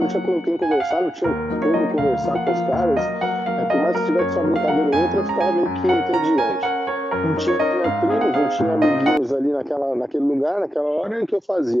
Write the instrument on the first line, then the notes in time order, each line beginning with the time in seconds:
grand piano
Already playing: F#3 A#3 C#4 F#5
0.62 G#5
0.71 F#5
0.80 F5
0.91 F#5
1.24 D#2 A#4
1.50 F#3 A#3 D#4
1.62 C#5
1.74 F#3 A#3 D#4 D#5
1.98 D2 F5
2.24 F3 A#3 F4
2.35 F#5
2.47 F3 A#3 F4 F5
2.72 D#2
2.97 F#3 A#3 A#4 D#5
3.21 F#3 A#3 A#4 F#5
3.46 F#3 A#3 A#4 F5
3.70 F#3 A#3 A#4 D#5
3.95 F#3 A#3 A#4
4.19 F#2 C#5
4.44 F#3 A#3 A#4
4.56 F5
4.68 F#3 A#3 A#4 F#5
4.92 F2 G#5
5.17 G#3 C#4 G#4
5.29 A#5
5.40 G#3 C#4 G#4 G#5
5.65 F#2
5.89 C#4 A#4 F#5
6.14 C#4 A#4 A#5
6.38 C#4 A#4 G#5
6.63 C#4 A#4 F#5
6.87 C#4 A#4 C#5
7.11 F#2 A#4
7.36 C#4 D#4 A#4
7.48 C#5
7.60 C#4 D#4 A#4 D#5
7.84 G#2 F5
8.09 C4 D#4 G#4
8.21 F#5
8.34 C4 D#4 G#4 F5
8.59 A2
8.82 C4 D#4 F4 D#5
9.06 C4 D#4 F4 F#5